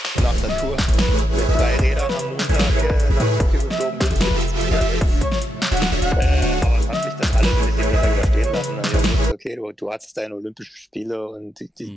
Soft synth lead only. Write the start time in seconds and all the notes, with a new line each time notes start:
0.48 E5
0.98 B4
1.49 E5
1.99 C#5
2.09 B4
2.19 B4
2.80 B4
3.20 B4
3.70 E5
4.21 B4
4.71 E5
5.22 C#5
5.32 C#5
5.72 F#5
5.82 F#5
6.02 F#5
6.92 E5
7.43 B4
7.93 E5
8.43 C#5
8.53 B4
8.64 B4
9.24 B4